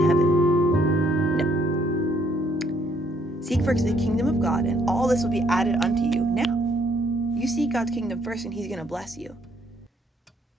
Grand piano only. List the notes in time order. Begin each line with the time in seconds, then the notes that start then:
Already playing: G2 D#3 C4 D#4
0.72 G2 D#3 C4 D#4
3.54 G1 D2 G3 A#3 D4 G4